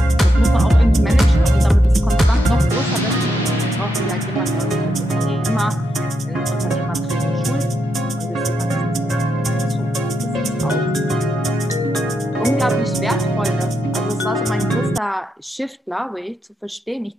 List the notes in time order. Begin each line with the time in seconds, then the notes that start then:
Already playing: C#2 C#3 G#3 C5 F5
0.10 muted conga, cabasa
0.20 kick, cross-stick, clap, cabasa
0.35 C#2 C#4 C5 F5
0.44 A#2, muted conga, high conga, cabasa
0.59 F3, high conga, low conga, cabasa
0.70 C#2 D#3 C#4 C5 F5, kick, muted conga, cabasa
0.85 F3
0.95 C#4, muted conga, cabasa
1.10 C#2 A#2 C#4 C5 F5, kick, cabasa
1.19 D#3, kick, cross-stick, clap, muted conga, high conga, cabasa
1.35 low conga
1.45 C#2 A#2 C#4 C5 F5, cabasa
1.59 muted conga, high conga, cabasa
1.70 kick, cross-stick, cabasa
1.84 G#1, muted conga
1.95 high conga, cabasa
2.10 C#4 C5 F5, muted conga, cabasa
2.19 kick, cross-stick, clap, high tom, low conga, cabasa
2.35 C#2 D#4, clap, high tom
2.45 A#2 C#4 C5 F5, mid tom, muted conga, high conga, low conga, cabasa
2.60 F3, mid tom, cabasa
2.70 C#3 D#3 F#3 G#3 C#4 D#4 F4 F#4 G#4 D#5 F5, downlifter, cabasa
2.85 F#3
2.95 C#4, cabasa
3.10 A#2 C#4 F4 F#4 G#4 D#5, cabasa
3.20 D#3, cabasa
3.45 A#2 C#4 F4 F#4 G#4 D#5, cabasa
3.60 cabasa
3.72 cabasa
3.95 C#4 F4 F#4 G#4 D#5, cabasa
4.09 cabasa
4.21 cabasa
4.35 C#4 F4 F#4 G#4 D#5
4.45 A#2, cabasa
4.60 F#3, cabasa
4.70 D#3 C#4 F4 F#4 G#4 D#5, cabasa
4.85 F#3
4.95 C#4, cabasa
5.10 A#2 C#4 F4 F#4 G#4 D#5, cabasa
5.20 D#3, cabasa
5.45 A#2 C#4 F4 F#4 G#4 D#5, cabasa
5.59 cabasa
5.70 cabasa
5.95 C#4 F4 F#4 G#4 D#5, cabasa
6.10 cabasa
6.20 cabasa
6.35 C#4 F4 F#4 G#4 D#5
6.45 A#2, cabasa
6.60 F#3, cabasa
6.70 D#3 C4 F4 C#5, cabasa
6.85 F3
6.95 C#4, cabasa
7.10 A#2 F4 C5 C#5, cabasa
7.20 D#3, cabasa
7.45 A#2 C4 F4 C#5, cabasa
7.60 cabasa
7.70 cabasa
7.95 C4 F4 C#5, cabasa
8.10 cabasa
8.20 cabasa
8.35 C#4 F4 C5 C#5
8.45 A#2, cabasa
8.60 F3, cabasa
8.70 D#3 C4 F4 C#5, cabasa
8.84 F3
8.95 C#4, cabasa
9.10 A#2 F4 C5 C#5, cabasa
9.20 D#3, cabasa
9.45 A#2 C4 F4 C#5, cabasa
9.59 cabasa
9.70 cabasa
9.95 C4 F4 C#5, cabasa
10.10 cabasa
10.20 A#3, cabasa
10.35 A#3 F4 C5 C#5
10.45 G#3, cabasa
10.60 D#3, cabasa
10.70 D#3 F#3 C#4 D#4 F4 F#4 G#4 D#5, cabasa
10.85 F#3
10.95 C#4 G#4, cabasa
11.10 A#2 C#4 F4 F#4 G#4 D#5, cabasa
11.20 D#3, cabasa
11.45 A#2 C#4 F4 F#4 G#4 D#5, cabasa
11.60 cabasa
11.70 A#4, cabasa
11.85 C#4
11.95 C#4 F4 F#4 G#4 D#5, cabasa
12.10 cabasa
12.20 cabasa
12.35 C#4 F4 F#4 G#4 D#5
12.45 A#2 C#5, cabasa
12.60 F#3, cabasa
12.69 D#3 C#4 F4 F#4 G#4 D#5, cabasa
12.85 F#3
12.95 C#4, cabasa
13.10 A#2 C#4 F4 F#4 G#4 D#5, cabasa
13.19 D#3, cabasa
13.45 A#2 C#4 F4 F#4 G#4 D#5, cabasa
13.61 cabasa
13.71 cabasa
13.85 C#4
13.95 C#4 F4 F#4 G#4 D#5, cabasa
14.10 cabasa
14.20 F#4, cabasa
14.35 C#4 F#4 G#4 D#5 F5
14.45 A#2, cabasa
14.60 F#3, cabasa
14.70 C#3 D#3 G#3 C4 F4 G#4 C#5, riser, cabasa
14.85 F3